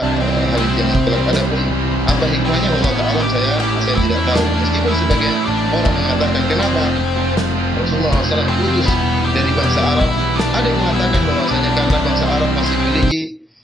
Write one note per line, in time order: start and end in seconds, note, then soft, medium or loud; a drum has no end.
0.00 0.91 C2 loud
0.00 0.53 C3 loud
0.00 0.17 E3 loud
0.00 0.17 G3 medium
0.00 0.18 C4 loud
0.00 0.16 D4 medium
0.00 0.20 E4 loud
0.00 0.17 D5 loud
0.18 0.55 E3 medium
0.18 0.38 G3 medium
0.18 0.37 C4 medium
0.18 0.55 C4 medium
0.18 0.37 E4 medium
0.18 0.55 C5 medium
0.37 0.55 G3 medium
0.37 0.55 C4 medium
0.37 0.57 E4 medium
0.55 1.12 C3 medium
0.55 0.92 E3 medium
0.55 0.76 G3 loud
0.55 0.75 C4 medium
0.55 1.29 C4 medium
0.55 0.74 E4 loud
0.55 1.29 C5 medium
0.55 crash medium
0.75 0.92 G3 medium
0.75 0.92 C4 medium
0.75 0.94 E4 medium
0.92 1.66 C2 medium
0.92 1.50 E3 medium
0.92 1.14 G3 medium
0.92 1.12 C4 medium
0.92 1.11 E4 medium
0.92 muted distorted electric guitar stroke soft
0.92 kick medium
1.12 1.51 G3 medium
1.12 1.50 C4 medium
1.12 1.49 E4 medium
1.33 snare medium
1.33 crash medium
1.50 1.89 G3 medium
1.50 1.88 C4 medium
1.50 1.87 E4 medium
1.70 2.04 C2 medium
1.70 2.07 E3 medium
1.70 2.08 G3 medium
1.70 2.09 C4 medium
1.74 2.10 E4 medium
1.88 2.07 G3 medium
1.88 2.07 C4 medium
1.88 2.07 E4 medium
2.06 2.80 B1 medium
2.06 2.80 C3 loud
2.06 2.43 E3 medium
2.06 2.44 G3 loud
2.06 2.45 C4 loud
2.06 2.46 E4 loud
2.06 kick medium
2.06 crash medium
2.26 2.44 G3 medium
2.26 2.45 C4 medium
2.26 2.47 E4 medium
2.45 2.81 E3 medium
2.45 2.64 G3 medium
2.45 2.81 C4 medium
2.45 2.63 C4 medium
2.45 2.61 E4 medium
2.45 2.82 C5 medium
2.63 2.81 G3 medium
2.63 2.81 C4 medium
2.63 2.80 E4 medium
2.81 3.93 A1 medium
2.81 3.57 A2 medium
2.81 3.18 E3 loud
2.81 3.20 A3 medium
2.81 3.18 B3 medium
2.81 3.19 C#4 loud
2.81 3.20 E4 loud
2.81 3.22 B4 medium
2.81 kick loud
2.81 crash medium
3.19 3.57 E3 medium
3.19 3.41 A3 medium
3.19 3.39 C#4 medium
3.19 3.38 E4 medium
3.19 3.57 G4 medium
3.19 3.56 G5 medium
3.39 3.59 A3 medium
3.39 3.59 C#4 medium
3.39 3.60 E4 medium
3.58 4.15 A2 medium
3.58 3.95 E3 medium
3.58 3.79 A3 medium
3.58 3.77 C#4 medium
3.58 3.76 E4 loud
3.58 3.95 G4 medium
3.58 3.95 G5 loud
3.58 crash medium
3.77 3.97 A3 medium
3.77 3.97 C#4 medium
3.77 3.97 E4 medium
3.95 5.06 E2 loud
3.95 4.53 E3 medium
3.95 4.17 A3 medium
3.95 4.16 C#4 medium
3.95 4.32 E4 medium
3.95 4.15 E4 medium
3.95 4.35 E5 loud
3.95 muted distorted electric guitar stroke medium
3.95 kick medium
4.16 4.54 A3 medium
4.16 4.54 C#4 medium
4.16 4.53 E4 medium
4.33 4.87 D4 medium
4.33 4.92 D5 medium
4.33 snare loud
4.33 crash soft
4.54 4.91 A3 medium
4.54 4.91 C#4 medium
4.54 4.89 E4 medium
4.72 5.08 E3 medium
4.72 5.10 A3 medium
4.72 5.11 C#4 medium
4.72 5.11 E4 medium
4.88 5.11 E4 medium
4.88 5.44 E4 medium
4.88 5.42 E5 loud
4.92 5.10 A3 medium
4.92 5.10 C#4 medium
5.09 5.28 A1 medium
5.09 5.83 A2 medium
5.09 5.45 E3 loud
5.09 5.46 A3 loud
5.09 5.47 C#4 loud
5.09 5.48 E4 loud
5.09 kick loud
5.09 crash medium
5.28 5.47 A3 medium
5.28 5.48 C#4 medium
5.28 5.49 E4 medium
5.45 5.82 A1 medium
5.45 5.83 E3 medium
5.45 5.67 A3 medium
5.45 5.65 C#4 medium
5.45 6.19 D4 medium
5.45 5.64 E4 medium
5.45 6.21 D5 loud
5.66 5.84 A3 medium
5.66 5.83 C#4 medium
5.66 5.83 E4 medium
5.84 6.95 F1 medium
5.84 6.21 F3 medium
5.84 6.22 A3 loud
5.84 6.23 C4 loud
5.84 6.23 F4 medium
5.84 kick loud
5.84 crash medium
6.21 6.58 F3 medium
6.21 6.43 A3 medium
6.21 6.58 C4 medium
6.21 6.41 C4 medium
6.21 6.40 F4 medium
6.21 6.58 C5 medium
6.41 6.59 A3 medium
6.41 6.60 C4 medium
6.41 6.61 F4 medium
6.59 6.97 F3 medium
6.59 6.80 A3 medium
6.59 6.79 C4 loud
6.59 7.33 C4 medium
6.59 6.77 F4 medium
6.59 7.32 C5 medium
6.59 crash medium
6.78 6.98 A3 medium
6.78 6.99 C4 medium
6.78 6.99 F4 medium
6.98 7.70 F1 medium
6.98 7.55 F3 medium
6.98 7.18 A3 medium
6.98 7.17 C4 medium
6.98 7.15 F4 medium
6.98 muted distorted electric guitar stroke medium
7.17 7.57 A3 medium
7.17 7.56 C4 medium
7.17 7.54 F4 medium
7.37 snare medium
7.37 crash soft
7.56 7.94 A3 medium
7.56 7.93 C4 medium
7.56 7.91 F4 medium
7.72 8.08 F1 loud
7.72 8.09 F3 medium
7.72 8.10 A3 medium
7.72 8.11 C4 medium
7.72 8.12 F4 medium
7.93 8.11 A3 medium
7.93 8.12 C4 medium
7.93 8.13 F4 medium
8.11 8.84 F1 medium
8.11 8.47 F3 medium
8.11 8.47 A3 loud
8.11 8.48 C4 medium
8.11 8.50 F4 loud
8.11 kick medium
8.11 crash medium
8.29 8.47 A3 medium
8.29 8.48 C4 medium
8.29 8.49 F4 medium
8.48 8.84 F3 medium
8.48 8.68 A3 medium
8.48 8.85 C4 medium
8.48 8.67 C4 medium
8.48 8.66 F4 medium
8.48 8.84 C5 medium
8.67 8.85 A3 medium
8.67 8.85 C4 medium
8.67 8.84 F4 medium
8.86 9.97 E1 loud
8.86 9.22 E3 loud
8.86 9.24 G3 loud
8.86 9.22 B3 medium
8.86 9.23 B3 medium
8.86 9.25 E4 medium
8.86 9.25 B4 medium
8.86 kick loud
8.86 crash medium
9.23 9.59 E3 medium
9.23 9.43 G3 medium
9.23 9.41 B3 medium
9.23 9.40 E4 medium
9.23 9.60 G4 medium
9.23 9.61 G5 loud
9.41 9.60 G3 medium
9.41 9.60 B3 medium
9.41 9.62 E4 medium
9.59 9.98 E3 medium
9.59 9.81 G3 loud
9.59 9.79 B3 loud
9.59 9.78 E4 medium
9.59 10.01 G5 medium
9.59 crash medium
9.65 9.99 G4 medium
9.79 9.98 G3 medium
9.79 9.98 B3 medium
9.79 10.00 E4 medium
9.98 11.10 B1 medium
9.98 11.10 E3 medium
9.98 10.18 G3 medium
9.98 10.17 B3 medium
9.98 10.16 E4 medium
9.98 10.36 E4 medium
9.98 10.39 E5 loud
9.98 muted distorted electric guitar stroke medium
9.98 kick medium
10.16 10.55 G3 medium
10.16 10.54 B3 medium
10.16 10.54 E4 medium
10.36 10.91 D4 medium
10.36 10.95 D5 loud
10.36 snare loud
10.36 crash soft
10.54 10.93 G3 medium
10.54 10.92 B3 medium
10.54 10.92 E4 medium
10.74 11.13 E3 medium
10.74 11.13 G3 medium
10.74 11.14 B3 medium
10.74 11.16 E4 medium
10.92 11.10 G3 medium
10.92 11.12 B3 medium
10.92 11.13 E4 medium
10.92 11.47 E4 medium
10.92 11.46 E5 loud
11.11 11.31 E1 loud
11.11 11.49 E3 loud
11.11 11.49 G3 medium
11.11 11.50 B3 loud
11.11 11.51 E4 loud
11.11 kick medium
11.15 crash medium
11.31 11.49 G3 medium
11.31 11.51 B3 medium
11.31 11.52 E4 medium
11.49 11.85 B1 medium
11.49 11.87 E3 medium
11.49 11.70 G3 medium
11.49 11.68 B3 medium
11.49 12.22 D4 medium
11.49 11.68 E4 medium
11.49 12.25 D5 loud
11.68 11.87 G3 medium
11.68 11.87 B3 medium
11.68 11.88 E4 medium
11.86 12.61 C3 medium
11.86 12.24 E3 loud
11.86 12.25 G3 medium
11.86 12.26 C4 loud
11.86 12.27 E4 loud
11.90 12.99 C2 loud
11.90 kick loud
11.90 crash medium
12.24 12.63 E3 medium
12.24 12.45 G3 medium
12.24 12.44 C4 medium
12.24 12.62 C4 medium
12.24 12.44 E4 medium
12.24 12.63 C5 medium
12.44 12.62 G3 medium
12.44 12.63 C4 medium
12.44 12.64 E4 medium
12.62 13.11 C3 loud
12.62 13.00 E3 loud
12.62 12.83 G3 medium
12.62 12.82 C4 loud
12.62 13.11 C4 medium
12.62 12.82 E4 loud
12.62 13.11 C5 medium
12.66 crash medium
12.82 13.00 G3 medium
12.82 13.01 C4 medium
12.82 13.02 E4 medium
13.01 13.11 C2 medium
13.01 13.11 E3 medium
13.01 13.11 G3 medium
13.01 13.11 C4 medium
13.01 13.11 E4 medium
13.01 muted distorted electric guitar stroke soft
13.01 kick medium